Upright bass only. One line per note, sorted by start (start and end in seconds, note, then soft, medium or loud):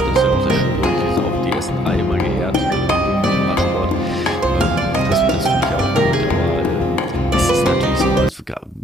0.00 0.31 C2 medium
0.32 0.56 G2 loud
0.57 0.74 C2 medium
0.75 0.83 C2 medium
0.84 1.08 F2 medium
1.09 1.33 F2 medium
1.35 1.67 F2 medium
1.68 1.93 C2 loud
1.94 2.11 F2 medium
2.12 2.20 F2 medium
2.21 2.45 C2 loud
2.46 2.70 C2 medium
2.72 3.04 C2 medium
3.05 3.30 G2 medium
3.32 3.48 C2 medium
3.49 3.57 C2 medium
3.58 3.82 F2 loud
3.83 4.07 F2 medium
4.09 4.41 F2 medium
4.43 4.67 C2 medium
4.69 4.85 F2 loud
4.86 4.93 F2 medium
4.95 5.18 C2 medium
5.20 5.44 C2 medium
5.45 5.77 C2 medium
5.79 6.03 G2 loud
6.05 6.21 C2 medium
6.22 6.30 E2 medium
6.30 6.54 F2 medium
6.55 6.80 F2 medium
6.81 7.13 F2 medium
7.15 7.39 C2 loud
7.41 7.56 F2 loud
7.57 7.65 G2 loud
7.65 7.90 C2 loud
7.91 8.16 C2 medium
8.17 8.29 C2 medium